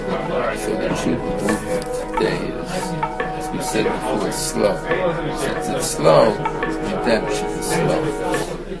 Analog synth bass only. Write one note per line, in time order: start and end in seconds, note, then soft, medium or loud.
0.00 0.59 G#1 medium
0.63 1.02 G#1 loud
1.06 1.28 G#1 medium
1.31 2.74 G#1 loud
4.05 4.44 F#1 loud
4.48 4.71 F#1 medium
4.74 6.16 F#1 loud
6.19 7.45 F#1 medium
7.48 7.87 F#1 loud
7.91 8.14 F#1 medium
8.17 8.43 F#1 loud